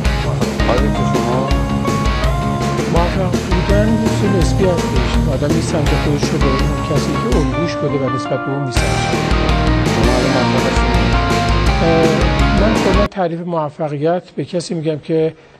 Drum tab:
CC |--------|--------|--------|--------|
HH |o-o-o-o-|o-o-o---|o-o-o-o-|o-o-o-o-|
SD |--o---o-|--o---oo|--o---o-|--o---o-|
BD |o--oo---|o--oo---|o--oo---|o--oo---|

CC |--------|x-------|x-x-x-xx|x-x-x-x-|
HH |o-o-o-o-|--------|--------|--------|
SD |--o---o-|--------|--o---o-|--o---o-|
BD |o--oo---|o-------|o--ooo-o|---ooo-o|

CC |x-x-x-x-|
HH |--------|
SD |--o---o-|
BD |o--ooo-o|